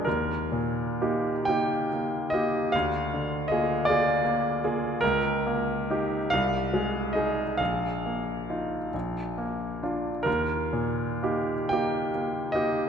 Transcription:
\new Staff \with { instrumentName = "Grand piano" } { \time 6/8 \key ees \major \tempo 4. = 46 << { bes'4. g''4 ees''8 | f''4 ees''8 d''4. | bes'4. f''4 ees''8 | f''2~ f''8 r8 |
bes'4. g''4 ees''8 | } \\ { ees,8 bes,8 <bes ees' g'>8 <bes ees' g'>8 bes8 <bes ees' g'>8 | d,8 d8 <bes f' aes'>8 <bes f' aes'>8 bes8 <bes f' aes'>8 | des,8 bes8 <ees' g'>8 c,8 aes8 <ees' aes'>8 | bes,,8 bes8 <ees' f'>8 bes,,8 bes8 <d' f'>8 |
ees,8 bes,8 <bes ees' g'>8 <bes ees' g'>8 bes8 <bes ees' g'>8 | } >> }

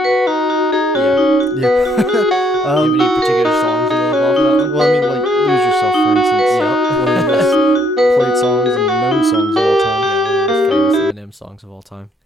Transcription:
<<
  \new Staff \with { instrumentName = "Vibraphone" } { \time 7/8 \key gis \minor \tempo 4 = 132 b'8 fis'8 fis'8 gis'8 fis'8 dis'8 fis'8 | b'8 fis'8 fis'8 gis'8 fis'8 dis'8 e'8 | ais'8 fis'8 fis'8 gis'8 fis'8 dis'8 fis'8 | b'8 fis'8 fis'8 gis'8 fis'8 dis'8 fis'8 |
b'8 fis'8 fis'8 gis'8 fis'8 dis'8 fis'8 | b'8 fis'8 fis'8 gis'8 fis'8 dis'8 e'8 | ais'8 g'8 g'8 gis'8 g'8 dis'8 g'8 | }
  \new Staff \with { instrumentName = "Tenor saxophone" } { \time 7/8 \key gis \minor fis'8 dis'4 dis'8 cis'4 r8 | b8 b8 gis'8 fis'4 r8 fis'8~ | fis'8 dis'4 dis'8 cis'4 r8 | b8 b8 gis'8 fis'4. fis'8~ |
fis'8 dis'4 dis'8 cis'4 r8 | b8 b4~ b16 gis'16 fis'8 e'8 r8 | g'2 ais8 cis'8 e'8 | }
>>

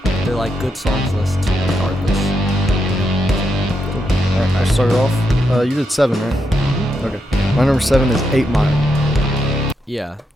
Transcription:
<<
  \new Staff \with { instrumentName = "Distorted electric guitar" } { \clef bass \time 4/4 \key a \major \tempo 4 = 74 fis,16 fis,8 r16 c16 fis,8 fis,8 fis,16 g,8. fis,8. | g,8 fis,8 fis,8. a,8. b,16 r4 r16 | cis,16 cis,8 r16 g,16 cis,8 cis,8 cis,16 d,8. cis,8. | }
  \new Staff \with { instrumentName = "Distorted electric guitar" } { \clef bass \time 4/4 \key a \major fis,16 fis,8 r16 c16 fis,8 fis,8 fis,16 g,8. fis,8. | g,8 fis,8 fis,8. a,8. b,16 r4 r16 | cis,16 cis,8 r16 g,16 cis,8 cis,8 cis,16 d,8. cis,8. | }
  \new Staff \with { instrumentName = "Fingered electric bass" } { \clef bass \time 4/4 \key a \major fis,,16 fis,,8 r16 c,16 fis,,8 fis,,8 fis,,16 g,,8. fis,,8. | g,,8 fis,,8 fis,,8. a,,8. b,,16 r4 r16 | cis,,16 cis,,8 r16 g,,16 cis,,8 cis,,8 cis,,16 d,,8. cis,,8. | }
  \new DrumStaff \with { instrumentName = "Drums" } \drummode { \time 4/4 <cymc bd>8 cymc8 <cymc bd>8 cymc16 bd16 <cymc sn>8 <cymc bd>8 cymc16 bd16 cymc8 | <cymc bd>8 cymc8 <cymc bd>8 cymc16 bd16 <cymc sn>8 <cymc bd>16 sn16 cymc8 sn16 tomfh16 | <cymc bd>8 cymc8 <cymc bd>8 cymc16 bd16 <cymc sn>8 <cymc bd>8 cymc16 bd16 cymc8 | }
>>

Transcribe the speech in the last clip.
But they're like good songs to listen to regardless. You know. So. Yep. Cool. All right, I'll Alright. start it off. Uh, you did seven, right? Mm-hmm. Okay. My number seven is Eight Mile. Yeah.